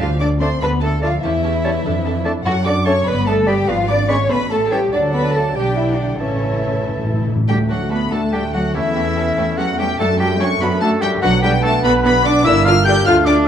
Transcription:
0.00 D2 D3 F3 F4 F5 A5
0.20 D4 A4 D5 A5 D6
0.40 A3 C4 D4 A4 C5 D5 A5 C6
0.61 D2 B3 D4 A4 B4 A5 B5
0.81 A3 D4 A4 A5
1.01 F3 A3 D4 F4 A4 D5 F5 A5
1.22 E2 E3 C#4 E4 G4 E5 A5
1.43 C#4 G4 A5
1.64 G3 C#4 G4 C#5 A5
1.84 F2 D4 A4 A5
2.04 D4 A4 A5
2.25 A3 D4 A4 D5 A5
2.45 F#2 F#3 C#4 F#4 A4 F#5
2.65 C#4 D4 A4 D5 F#5 D6
2.85 A3 C#4 A4 C#5 F#5 A5 C#6
3.06 G1 B3 B4 D5 B5
3.26 A3 B3 A4 B4 D5 A5
3.47 G3 B3 G4 B4 D5 G5 B5
3.68 G#1 F3 B3 F4 B4 D5 F5
3.88 B3 D4 B4 D5 D6
4.08 G#3 B3 C#4 B4 C#5 D5 B5 C#6
4.29 A1 B3 C#4 A4 B4 E5 B5
4.50 A3 C#4 A4 E5 A5
4.71 E3 G3 C#4 G4 A4 C#5 E5 G5 A5
4.92 D2 D3 F#3 D4 A4 D5 F#5 A5
5.13 B3 B4 B5
5.35 A3 A4 A5
5.55 B1 G3 D4 G4 D5 G5
5.77 E3 E4 E5
5.87 F#5
5.98 D3 D4 D5
6.13 D4
6.19 A1 A2 C#3 E3 C#4 E4 A4 C#5 E5 A5
6.28 A2
6.35 A2
6.44 A2
6.51 A2
6.59 A2
6.66 A2
6.73 A2
6.81 A2
6.89 A2
6.97 A2
7.04 A2
7.12 A2
7.20 A2
7.27 A2
7.35 A2
7.48 D2 D3 G3 A3 D4 F#4 G4 A4 G5
7.69 F#3 A3 D4 F#4 A4 F#5
7.90 A3 B3 D4 F#4 A4 B4 B5
8.11 D2 A3 D4 F#4 A4 A5
8.32 G3 A3 D4 F#4 G4 A4 G5
8.53 F#3 A3 D4 F#4 A4 F#5
8.74 E2 E3 A3 C#4 E4 G4 A4 E5
8.95 A3 C#4 G4 A4
9.16 A3 C#4 G4 A4
9.37 E2 A3 C#4 G4 A4
9.57 F#3 A3 C#4 F#4 G4 A4 F#5
9.78 G3 A3 C#4 G4 A4 G5
9.98 F#2 F#3 A3 D4 F#4 A4 A5
10.19 F#3 G3 D4 F#4 G4 A4 G5
10.40 F#3 C#4 D4 F#4 A4 C#5 C#6
10.59 F#2 F#3 B3 D4 F#4 A4 B4 B5
10.81 F#3 A3 D4 F#4 A4 A5
11.00 F#3 G3 D4 F#4 G4 A4 G5
11.21 B1 D3 F#3 B3 D4 F#4 B4 F#5
11.42 D3 G3 D4 F#4 G4 B4 G5
11.62 D3 A3 D4 F#4 A4 B4 A5
11.82 B1 D3 B3 D4 F#4 B4 B5
12.03 D3 B3 D4 F#4 B4 B5
12.23 D3 D4 F#4 B4 D5 D6
12.44 G1 D3 A#3 D4 E4 A#4 D5 E5 E6
12.65 D3 D4 F4 A#4 D5 F5 F6
12.85 D3 D4 G4 A#4 D5 G5 G6
13.05 D2 D3 A3 D4 F4 A4 D5 F5 F6
13.25 D3 D4 A4 D5 D6

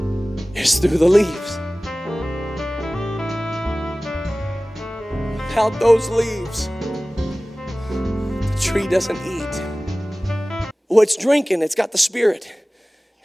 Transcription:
Already playing: G3 C4 F4 A4
0.00 G1, brush sweep
0.37 snare, hi-hat pedal
0.60 A#1
0.72 C2 E3 A3 D4 G4, brush sweep
1.10 E4, snare, hi-hat pedal
1.33 D4, muted upright bass stroke, snare, ride
1.46 F2, brush sweep
1.82 E2 C4, snare, hi-hat pedal
2.05 E3 A3 A#3 D4 G4
2.19 C2 C4, brush sweep
2.56 D4, snare, hi-hat pedal
2.78 E3 A3 D4 G4, snare
2.83 E4
2.92 A1 G4, brush sweep
3.19 E4
3.29 snare, hi-hat pedal
3.52 snare
3.64 D2 E3 A3 D4 F#4, brush sweep
4.01 D4, snare, hi-hat pedal
4.14 E2
4.24 D2, kick, crash
4.29 C#4
4.38 G1, brush sweep
4.75 A3, snare, hi-hat pedal
4.98 G#3, muted upright bass stroke
5.10 E1 D3 G3 C4 E4, brush sweep
5.39 C4
5.48 snare, hi-hat pedal
5.60 G#1
5.72 A#1 D4, snare
5.84 A1 C4, brush sweep
6.11 A#3
6.21 hi-hat pedal, mid tom
6.45 A3, mid tom
6.57 D2 F#3, snare
6.80 A#3 C4 F#4 A4, snare
6.93 snare, hi-hat pedal
7.16 D#2 D3 G3 C4 F4 C5, kick, crash
7.30 D2, brush sweep, snare
7.57 C4
7.66 C2, snare, hi-hat pedal
7.72 A3
7.89 G3 C4 F4 A4, snare
7.94 A3
8.04 F1, brush sweep, snare
8.30 C4
8.40 G1, snare, hi-hat pedal
8.64 G3 C4 E4 F4 C5, snare
8.78 A1, brush sweep, snare
8.82 C4
9.04 C4
9.14 C2, snare, hi-hat pedal
9.38 D4, snare
9.50 D2 E3 A3 D4 F#4, brush sweep, snare
9.86 F#2, snare, hi-hat pedal
9.99 snare
10.11 snare
10.23 G2, brush sweep, snare
10.29 D4
10.50 E4
10.59 A2, snare, hi-hat pedal
10.65 C4

